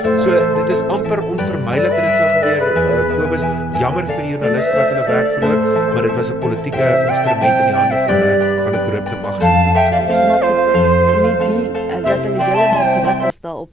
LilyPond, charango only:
\new Staff \with { instrumentName = "Charango" } { \time 2/4 \key a \minor \tempo 4 = 90 <e' a' c'' e'' a''>8 <e' a' e'' a''>16 <e' a' a''>16 <e' a' e'' a''>8 <e' a' e'' a''>16 <e' a' a''>16 | <g' b' d'' g'' b''>8 <b' d'' g'' b''>16 <b' d'' b''>16 <b' d'' g'' b''>8 <b' d'' g'' b''>16 <b' d'' b''>16 | <e' gis' b' e'' gis''>8 <e' b' e'' gis''>16 <e' b' gis''>16 <e' b' e'' gis''>8 <e' b' e'' gis''>16 <e' b' gis''>16 | <a' d'' f''>8 <a' d'' f''>16 <d'' f''>16 <a' d'' f''>8 <a' d'' f''>16 <d'' f''>16 |
<e' a' c'' e'' a''>8 <e' a' e'' a''>16 <e' a' a''>16 <e' a' e'' a''>8 <e' a' e'' a''>16 <e' a' a''>16 | <e' g' c'' e'' g''>8 <e' c'' e'' g''>16 <e' c'' g''>16 <e' c'' e'' g''>8 <e' c'' e'' g''>16 <e' c'' g''>16 | <g' b' d'' g'' b''>8 <b' d'' g'' b''>16 <b' d'' b''>16 <b' d'' g'' b''>8 <b' d'' g'' b''>16 <b' d'' b''>16 | <a' c'' f''>8 <a' c'' f''>16 <c'' f''>16 <a' c'' f''>8 <a' c'' f''>16 <c'' f''>16 |
<a' c'' f''>8 <a' c'' f''>16 <c'' f''>16 <a' c'' f''>8 <a' c'' f''>16 <c'' f''>16 | <e' g' c'' e'' c'''>8 <e' c'' e'' c'''>16 <e' e'' c'''>16 <e' c'' e'' c'''>8 <e' c'' e'' c'''>16 <e' e'' c'''>16 | }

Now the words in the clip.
So dit is amper onvermydelik dat dit sou gebeur uh, Kobus. Jammer vir die joernaliste wat hulle werk verloor, maar dit was 'n politieke instrument in die hande van 'n van 'n korrupte magselite gewees. Maar Pieter, met die uh, dat hulle heeltemal gerig was daar